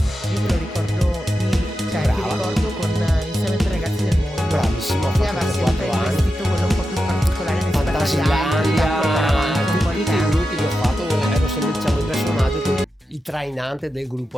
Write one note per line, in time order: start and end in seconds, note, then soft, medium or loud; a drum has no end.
0.00 12.35 G#4 medium
0.00 4.08 B4 medium
0.00 4.08 D#5 medium
0.00 4.08 B5 loud
0.24 0.34 G#2 medium
0.24 closed hi-hat medium
0.37 0.47 G#2 medium
0.37 closed hi-hat medium
0.49 0.60 G#1 medium
0.49 kick loud
0.49 snare loud
0.49 closed hi-hat medium
0.76 0.86 G#2 medium
0.76 closed hi-hat medium
0.88 0.99 G#2 medium
0.88 closed hi-hat medium
1.01 1.12 G#1 medium
1.01 kick loud
1.01 closed hi-hat medium
1.14 closed hi-hat soft
1.27 1.38 G#2 loud
1.27 closed hi-hat medium
1.40 1.50 G#2 medium
1.40 closed hi-hat medium
1.53 1.63 G#1 medium
1.53 kick loud
1.53 snare loud
1.53 closed hi-hat medium
1.79 1.89 G#2 medium
1.79 closed hi-hat medium
1.92 2.02 G#2 medium
1.92 closed hi-hat medium
2.05 2.15 G#1 loud
2.05 kick loud
2.05 closed hi-hat medium
2.31 2.41 G#2 medium
2.31 closed hi-hat medium
2.44 2.54 G#2 loud
2.44 closed hi-hat soft
2.56 2.67 G#1 medium
2.56 kick loud
2.56 snare loud
2.56 closed hi-hat medium
2.70 closed hi-hat soft
2.83 2.93 G#2 medium
2.83 closed hi-hat medium
2.95 3.06 G#2 medium
2.95 closed hi-hat soft
3.08 3.19 G#1 medium
3.08 kick loud
3.08 closed hi-hat medium
3.22 closed hi-hat soft
3.34 3.45 G#2 medium
3.34 closed hi-hat medium
3.47 3.57 G#2 medium
3.47 closed hi-hat medium
3.60 3.81 G#1 loud
3.60 kick loud
3.60 snare loud
3.60 closed hi-hat medium
3.73 closed hi-hat soft
3.86 3.96 G#2 medium
3.86 closed hi-hat medium
3.99 4.09 G#2 medium
3.99 closed hi-hat medium
4.12 4.22 F#1 loud
4.12 8.22 C#5 medium
4.12 8.22 F#5 medium
4.12 8.22 C#6 medium
4.12 kick loud
4.12 closed hi-hat medium
4.38 4.48 F#2 medium
4.38 4.86 G#3 medium
4.38 4.86 C#4 medium
4.38 4.86 F#4 medium
4.38 4.86 G#4 loud
4.38 closed hi-hat medium
4.51 4.61 F#2 loud
4.51 closed hi-hat medium
4.63 4.74 F#1 medium
4.63 kick loud
4.63 snare loud
4.63 closed hi-hat medium
4.89 5.00 F#2 medium
4.89 5.00 G#3 medium
4.89 5.00 C#4 medium
4.89 5.00 F#4 medium
4.89 5.00 A#4 loud
4.89 closed hi-hat medium
5.02 5.13 F#2 medium
5.02 5.38 G#3 medium
5.02 5.38 C#4 medium
5.02 5.38 F#4 medium
5.02 5.38 G#4 loud
5.02 closed hi-hat soft
5.15 5.26 F#1 medium
5.15 kick loud
5.15 closed hi-hat medium
5.29 closed hi-hat soft
5.41 5.51 F#2 loud
5.41 5.90 G#3 medium
5.41 5.90 C#4 medium
5.41 5.90 F#4 medium
5.41 5.90 G#4 loud
5.41 closed hi-hat medium
5.54 5.64 F#2 medium
5.54 closed hi-hat medium
5.67 5.77 F#1 loud
5.67 kick loud
5.67 snare loud
5.67 closed hi-hat medium
5.93 6.03 F#2 medium
5.93 6.42 G#3 medium
5.93 6.42 C#4 medium
5.93 6.42 F#4 medium
5.93 6.42 G#4 medium
5.93 closed hi-hat medium
6.06 6.16 F#2 medium
6.06 closed hi-hat soft
6.19 6.29 F#1 loud
6.19 kick loud
6.19 closed hi-hat medium
6.45 6.55 F#2 medium
6.45 6.93 G#3 medium
6.45 6.93 C#4 medium
6.45 6.93 F#4 medium
6.45 6.93 G#4 loud
6.45 closed hi-hat medium
6.58 6.68 F#2 loud
6.58 closed hi-hat soft
6.70 6.81 F#1 medium
6.70 kick loud
6.70 snare loud
6.70 closed hi-hat medium
6.84 closed hi-hat soft
6.96 7.07 F#2 medium
6.96 7.07 G#3 medium
6.96 7.07 C#4 medium
6.96 7.07 F#4 medium
6.96 7.07 A#4 loud
6.96 closed hi-hat medium
7.09 7.20 F#2 medium
7.09 7.45 G#3 medium
7.09 7.45 C#4 medium
7.09 7.45 F#4 medium
7.09 7.45 G#4 loud
7.09 closed hi-hat soft
7.22 7.32 F#1 medium
7.22 kick loud
7.22 closed hi-hat medium
7.35 closed hi-hat soft
7.48 7.58 F#2 medium
7.48 7.64 G#3 medium
7.48 7.64 C#4 medium
7.48 7.64 F#4 medium
7.48 7.64 G#4 medium
7.48 closed hi-hat medium
7.61 7.71 F#2 medium
7.61 closed hi-hat soft
7.74 7.94 F#1 loud
7.74 kick loud
7.74 snare loud
7.74 closed hi-hat medium
7.87 7.97 G#3 medium
7.87 7.97 C#4 medium
7.87 7.97 F#4 medium
7.87 7.97 G#4 loud
7.87 closed hi-hat soft
8.00 8.10 F#2 medium
8.00 8.24 G#3 medium
8.00 8.24 C#4 medium
8.00 8.24 F#4 medium
8.00 8.24 G#4 medium
8.00 closed hi-hat medium
8.13 8.23 F#2 medium
8.13 closed hi-hat soft
8.25 8.36 G#1 loud
8.25 8.55 D#4 medium
8.25 12.35 B4 medium
8.25 12.35 D#5 medium
8.25 12.35 B5 medium
8.25 kick loud
8.25 closed hi-hat medium
8.52 8.62 G#2 medium
8.52 9.00 G#3 medium
8.52 9.00 B3 medium
8.52 9.00 D#4 medium
8.52 9.00 G#4 loud
8.52 closed hi-hat medium
8.64 8.75 G#2 loud
8.64 8.94 D#4 medium
8.64 closed hi-hat soft
8.77 8.88 G#1 medium
8.77 kick loud
8.77 snare loud
8.77 closed hi-hat medium
9.03 9.14 G#2 medium
9.03 9.14 G#3 medium
9.03 9.14 B3 medium
9.03 9.23 D#4 medium
9.03 9.14 D#4 medium
9.03 9.14 A#4 loud
9.03 closed hi-hat medium
9.16 9.27 G#2 medium
9.16 9.52 G#3 medium
9.16 9.52 B3 medium
9.16 9.52 D#4 medium
9.16 9.52 G#4 medium
9.16 closed hi-hat soft
9.29 9.39 G#1 medium
9.29 9.49 D#4 medium
9.29 kick loud
9.29 closed hi-hat medium
9.42 closed hi-hat soft
9.55 9.65 G#2 loud
9.55 10.04 G#3 medium
9.55 10.04 B3 medium
9.55 9.84 C#4 medium
9.55 10.04 D#4 medium
9.55 10.04 G#4 loud
9.55 closed hi-hat medium
9.68 9.78 G#2 medium
9.68 closed hi-hat soft
9.81 9.91 G#1 loud
9.81 kick loud
9.81 snare loud
9.81 closed hi-hat medium
9.94 10.23 D#4 medium
10.06 10.17 G#2 medium
10.06 10.55 G#3 medium
10.06 10.55 B3 medium
10.06 10.55 D#4 medium
10.06 10.55 G#4 medium
10.06 closed hi-hat medium
10.20 10.30 G#2 medium
10.20 closed hi-hat medium
10.32 10.43 G#1 loud
10.32 10.72 C#4 medium
10.32 kick loud
10.32 closed hi-hat medium
10.58 10.69 G#2 medium
10.58 11.07 G#3 medium
10.58 11.07 B3 medium
10.58 11.07 D#4 medium
10.58 11.07 G#4 loud
10.58 closed hi-hat medium
10.71 10.82 G#2 loud
10.71 closed hi-hat medium
10.84 10.94 G#1 medium
10.84 kick loud
10.84 snare loud
10.84 closed hi-hat medium
10.97 closed hi-hat soft
11.10 11.20 G#2 medium
11.10 11.21 G#3 medium
11.10 11.21 B3 medium
11.10 11.21 D#4 medium
11.10 11.21 A#4 loud
11.10 closed hi-hat medium
11.23 11.33 G#2 loud
11.23 11.59 G#3 medium
11.23 11.59 B3 medium
11.23 11.62 B3 medium
11.23 11.59 D#4 medium
11.23 11.59 G#4 medium
11.23 closed hi-hat soft
11.36 11.46 G#1 medium
11.36 kick loud
11.36 closed hi-hat medium
11.49 closed hi-hat soft
11.62 11.72 G#2 medium
11.62 12.10 G#3 medium
11.62 12.10 B3 medium
11.62 12.10 D#4 medium
11.62 12.10 G#4 loud
11.62 closed hi-hat medium
11.75 11.85 G#2 medium
11.75 closed hi-hat medium
11.88 12.08 G#1 loud
11.88 kick loud
11.88 snare loud
11.88 closed hi-hat medium
12.01 closed hi-hat soft
12.13 12.24 G#2 medium
12.13 12.62 G#3 medium
12.13 12.33 A#3 medium
12.13 12.62 C#4 medium
12.13 12.62 F#4 medium
12.13 12.62 G#4 medium
12.13 closed hi-hat medium
12.27 12.37 G#2 medium
12.27 closed hi-hat medium
12.39 12.50 F#1 loud
12.39 12.84 G#4 medium
12.39 12.68 G#4 loud
12.39 12.84 C#5 medium
12.39 12.84 F#5 medium
12.39 12.84 C#6 medium
12.39 kick loud
12.39 closed hi-hat medium
12.65 12.76 F#2 loud
12.65 12.84 G#3 medium
12.65 12.84 C#4 medium
12.65 12.84 F#4 medium
12.65 12.84 G#4 medium
12.65 closed hi-hat medium
12.78 12.84 F#2 loud
12.78 12.84 G#4 medium
12.78 closed hi-hat medium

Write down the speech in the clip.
Io me lo ricordo, mi, cioè ti Brava. ricordo con eh, Insieme per ragazzi del mondo. bravissimo ho Lui aveva fatto sempre 4 il anni vestito quello un po' più particolare rispetto agli altri da portare avanti un tu- po' il tutti tema. i gruppi che ho fatto ero sempre diciamo il personaggio che il trainante del gruppo